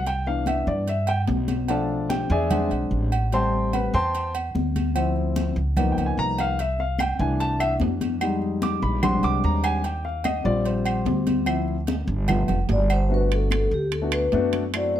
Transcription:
Already playing: C2
0.06 G5, high conga, low agogo
0.26 E3 B3 D4 F5, high conga
0.46 E5, high conga, low agogo
0.67 G2 D5, high conga
0.87 E5, high conga, low agogo
1.07 G5, high conga, low agogo
1.27 B1, high conga, low timbale
1.48 high conga, low agogo
1.68 F3 A3 D4 A4 D5 F5 A5, high conga, low agogo
1.89 high conga
2.10 G4 G5, high conga, low agogo
2.30 E2 G#4 D5 E5 G#5
2.50 G#3 C4 D4, high conga, low conga, low agogo
2.71 B1, high conga, low agogo
2.91 A1, high conga
3.12 high conga, low agogo
3.32 G3 A3 C4 C5 G5 A5 C6, high conga, low agogo
3.52 high conga
3.73 B4 B5, high conga, low agogo
3.94 E2 C5 G5 A5 C6, high conga
4.14 high conga, low agogo
4.35 high conga, low agogo
4.55 D2, high conga
4.76 high conga, low agogo
4.95 F3 C4 E4, high conga, low agogo
5.16 high conga
5.36 high conga, low agogo
5.56 C#2
5.77 F3 A#3 B3 D#4, high conga, low conga, low agogo
5.92 G5
5.97 C#2, high conga, low agogo
6.06 G#5
6.17 C2 A#5, high conga
6.38 F5, high conga, low agogo
6.59 E5, high conga, low agogo
6.79 F5, high conga
6.99 G5, high conga, low agogo, claves
7.19 C2 E3 A3 D4 G#5, high conga
7.39 A5, high conga, low agogo
7.60 E5, high conga, low agogo, claves
7.80 F2, high conga, low timbale
8.01 high conga, low agogo
8.21 G3 G#3 D#4, high conga, low agogo, claves
8.42 high conga
8.62 D6, high conga, low agogo
8.82 A#1 B5
9.03 G3 G#3 C4 D4 C6, high conga, low conga, low agogo, claves
9.23 C2 D6, high conga, low agogo
9.44 D#2 A#5, high conga
9.64 G#5, high conga, low agogo, claves
9.84 G5, high conga, low agogo
10.04 F5, high conga
10.24 D#5, high conga, low agogo, claves
10.44 A#1 G3 C4 F4 D5, high conga
10.65 C5, high conga, low agogo
10.86 high conga, low agogo, claves
11.05 D2, high conga, low timbale
11.27 high conga, low agogo
11.46 F3 C4 E4, high conga, low agogo, claves
11.68 high conga
11.87 high conga, low agogo
12.07 G1
12.28 A3 B3 F4, high conga, low conga, low agogo, claves
12.48 F1, high conga, low conga, low agogo
12.69 G1 D5, high conga, low timbale
12.90 C5, high conga, low agogo, claves
13.09 A3 B3 D4 F#4, high conga
13.14 B4
13.30 A4, high conga, high timbale
13.51 A4, high conga, high timbale, low timbale, claves
13.71 D2 G4, high conga
13.92 A4, high conga, high timbale
14.02 A3 B3 D4 F#4
14.12 B4, high conga, high timbale, claves
14.32 F#2 A3 B3 D4 F#4, high conga, low timbale
14.53 high conga, high timbale
14.74 A3 C4 E4 F#4 D5, high conga, high timbale, claves
14.94 C5, high conga

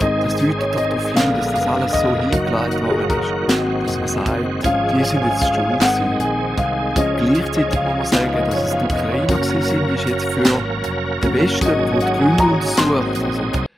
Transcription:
0.00 G#1 D#3 G#3 C4 D#4 G#4 D#5, kick, closed hi-hat
0.40 closed hi-hat
0.59 C#5
0.77 D#5, closed hi-hat
1.16 A#1 D3 G#3 B3 G#4 A#4 F5, snare, clap, closed hi-hat
1.54 F#1 F5, closed hi-hat
1.93 F1 D#5, kick, closed hi-hat
2.30 F#1 D#3 F#3 A#3 D#4 F#4, kick, closed hi-hat
2.71 closed hi-hat
2.90 G#4
3.10 A#4, kick, closed hi-hat
3.48 G#1 F#3 G#3 A#3 C4 F#4, snare, clap, closed hi-hat
3.87 F1, closed hi-hat
4.26 F#1, kick, closed hi-hat
4.63 G#1 F3 G#3 C#4 G#4 F5, kick, closed hi-hat
5.04 closed hi-hat
5.22 G#5
5.42 F5, kick, closed hi-hat
5.79 G#1 D#3 G#3 C4 F#5, snare, clap, closed hi-hat
6.19 A#1 G#5, closed hi-hat
6.58 C2 F5, kick, closed hi-hat
6.96 C#2 F3 G#3 C#4 D#5, kick, closed hi-hat
7.35 closed hi-hat
7.57 D#5
7.72 F5, kick, closed hi-hat
8.12 C#2 F3 B3 D#4 F5, snare, clap, closed hi-hat
8.34 D#5
8.51 F#1 C#5, closed hi-hat
8.73 F5
8.86 F5, closed hi-hat
8.90 F1 D#5, kick
9.11 C#5
9.28 F#1 F#3 A#3 C#4 A#4, kick, closed hi-hat
9.68 closed hi-hat
10.07 closed hi-hat
10.45 G#1, snare, clap, closed hi-hat
10.84 F1, closed hi-hat
11.23 F#1 F#3 A#3 C#4, kick, closed hi-hat
11.61 G#1 F#3 A#3 C#4 D#4 G#4, kick, closed hi-hat
11.66 D#5
12.00 F#5, closed hi-hat
12.21 G#5
12.38 A#5, kick, closed hi-hat
12.77 G#1 F#3 A#3 C4 G#4 C6, snare, clap, closed hi-hat
13.15 A#1, closed hi-hat
13.53 C2, kick, closed hi-hat

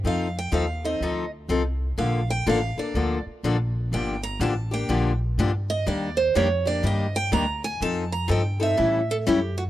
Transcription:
0.04 F2 F3 C4 D#4 A4 F5
0.39 G5
0.52 D#2 F3 C4 D#4 A4 F5
0.85 C4 D#4 A4 D#5
1.00 D2 F3 C4 D#4 A4
1.49 C2 F3 C4 D#4 A4
1.98 A#1 D3 F3 A#3 D4 A4 F5
2.30 G5
2.46 A1 D3 F3 A#3 D4 A4 F5
2.77 A#3 D4 A4 D5, muted upright bass stroke
2.94 D2 D3 F3 A#3 D4 A4
3.26 muted upright bass stroke
3.43 A#1 D3 F3 A#3 D4 A4
3.92 G1 D3 F3 A#3 D4 G4 G5
4.23 A#5
4.40 A1 D3 F3 A#3 D4 G4 A5
4.71 A#3 D4 G4 G5
4.89 A#1 D3 F3 A#3 D4 G4
5.38 G2 D3 F3 A#3 D4 G4
5.70 D#5
5.86 D#2 D#3 G3 A#3 D4 G4 D5
6.17 C5
6.35 F2 D#3 G3 A#3 D4 G4 C#5
6.65 A#3 D4 G4 D5
6.83 G2 D#3 G3 A#3 D4 G4 D#5
7.16 G5
7.32 D2 D#3 G3 A#3 D4 G4 A#5
7.64 G#5
7.80 F2 F3 C4 D#4 A4 A5
8.12 A#5
8.28 G2 F3 C4 D#4 A4 G5
8.60 C4 D#4 A4 E5
8.77 A2 E3 G3 C#4 E4 A4
9.11 A4
9.27 F#2 E3 G3 C#4 E4 G4 A4
9.58 F#4

